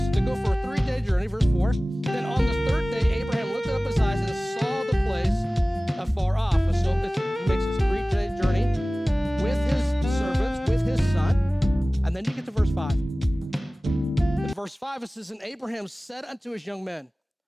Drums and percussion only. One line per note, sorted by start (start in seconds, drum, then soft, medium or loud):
0.00 shaker soft
0.13 kick medium
0.13 closed hi-hat medium
0.13 shaker medium
0.32 shaker soft
0.45 kick medium
0.45 closed hi-hat medium
0.45 shaker medium
0.64 high conga medium
0.64 shaker soft
0.77 snare loud
0.77 closed hi-hat medium
0.77 shaker medium
0.96 shaker soft
1.08 kick medium
1.08 low conga soft
1.08 shaker soft
1.28 shaker soft
1.40 kick loud
1.40 closed hi-hat medium
1.40 shaker medium
1.60 high conga medium
1.60 shaker soft
1.72 low conga medium
1.72 shaker soft
1.92 shaker soft
2.04 snare loud
2.04 closed hi-hat medium
2.04 shaker medium
2.25 shaker soft
2.36 kick medium
2.36 high conga medium
2.36 low conga medium
2.36 shaker medium
2.37 shaker medium
2.57 shaker soft
2.69 kick medium
2.69 closed hi-hat medium
2.69 shaker medium
2.89 shaker soft
3.00 kick medium
3.00 closed hi-hat medium
3.00 shaker medium
3.00 shaker soft
3.20 high conga medium
3.20 shaker soft
3.32 snare loud
3.32 closed hi-hat medium
3.32 shaker medium
3.53 shaker soft
3.63 low conga soft
3.63 shaker medium
3.65 snare soft
3.65 shaker soft
3.84 shaker soft
3.96 kick medium
3.96 closed hi-hat medium
3.96 shaker medium
4.16 high conga medium
4.16 shaker soft
4.28 closed hi-hat medium
4.28 low conga medium
4.28 shaker medium
4.28 shaker soft
4.48 shaker soft
4.59 snare loud
4.59 closed hi-hat medium
4.59 shaker medium
4.80 shaker soft
4.91 kick medium
4.91 high conga medium
4.91 low conga medium
4.91 shaker soft
4.91 shaker medium
5.11 shaker soft
5.24 kick loud
5.24 closed hi-hat medium
5.24 shaker medium
5.43 snare soft
5.43 shaker soft
5.56 kick medium
5.56 closed hi-hat medium
5.56 shaker soft
5.56 shaker medium
5.75 high conga medium
5.75 shaker soft
5.88 snare loud
5.88 closed hi-hat medium
5.88 shaker medium
6.07 shaker soft
6.19 low conga medium
6.19 shaker soft
6.38 shaker medium
6.51 kick loud
6.51 closed hi-hat medium
6.51 shaker soft
6.70 high conga medium
6.70 shaker soft
6.82 low conga medium
6.82 shaker soft
6.82 shaker medium
7.02 shaker soft
7.14 snare loud
7.14 closed hi-hat medium
7.14 shaker medium
7.34 shaker soft
7.47 kick medium
7.47 low conga medium
7.47 shaker medium
7.66 shaker soft
7.79 kick loud
7.79 closed hi-hat medium
7.79 shaker medium
7.98 shaker soft
8.11 kick medium
8.11 closed hi-hat medium
8.11 shaker soft
8.11 shaker medium
8.29 high conga medium
8.29 shaker soft
8.43 snare loud
8.43 closed hi-hat medium
8.43 shaker medium
8.62 shaker soft
8.74 snare soft
8.74 low conga soft
8.74 shaker soft
8.94 shaker soft
9.06 kick medium
9.06 closed hi-hat medium
9.06 shaker medium
9.25 high conga medium
9.25 shaker soft
9.38 low conga medium
9.38 shaker medium
9.38 shaker soft
9.58 shaker soft
9.69 snare loud
9.69 closed hi-hat medium
9.69 shaker medium
9.90 shaker soft
10.02 low conga medium
10.02 shaker soft
10.02 shaker medium
10.21 shaker soft
10.34 kick medium
10.34 closed hi-hat medium
10.34 shaker medium
10.53 shaker soft
10.65 kick medium
10.65 closed hi-hat medium
10.65 shaker medium
10.85 high conga medium
10.85 shaker soft
10.98 snare loud
10.98 closed hi-hat medium
10.98 shaker medium
11.17 shaker soft
11.29 kick medium
11.29 low conga soft
11.29 shaker soft
11.49 shaker soft
11.62 kick loud
11.62 closed hi-hat medium
11.62 shaker medium
11.82 high conga medium
11.82 shaker soft
11.93 low conga medium
11.93 shaker medium
11.93 shaker soft
12.13 shaker soft
12.25 snare loud
12.25 closed hi-hat medium
12.25 shaker medium
12.46 shaker soft
12.57 kick medium
12.57 low conga medium
12.57 shaker medium
12.77 shaker soft
12.90 kick medium
12.90 closed hi-hat medium
12.90 shaker medium
13.09 shaker soft
13.21 kick medium
13.21 closed hi-hat medium
13.21 shaker medium
13.41 high conga medium
13.41 shaker soft
13.53 snare loud
13.53 closed hi-hat medium
13.53 shaker medium
13.74 shaker soft
13.84 low conga soft
13.84 shaker soft
13.86 snare soft
13.86 shaker soft
14.04 shaker medium
14.17 kick loud
14.17 closed hi-hat medium
14.17 shaker medium
14.37 high conga medium
14.37 shaker soft
14.49 closed hi-hat medium
14.49 low conga medium
14.49 shaker medium
14.49 shaker soft